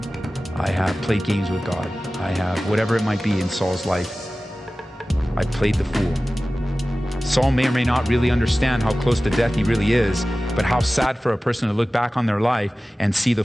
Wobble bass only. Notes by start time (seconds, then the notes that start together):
Already playing: F1
0.45 D#2
1.51 D#1
1.72 F#1
2.57 G#1
3.83 F#1
5.10 D#1
5.95 F1
6.58 F#1
7.85 D#2
8.48 F#1
9.33 G#1
9.96 A#1
11.02 F#1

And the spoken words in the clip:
I have played games with God. I have, whatever it might be in Saul's life, I played the fool. Saul may or may not really understand how close to death he really is, but how sad for a person to look back on their life and see the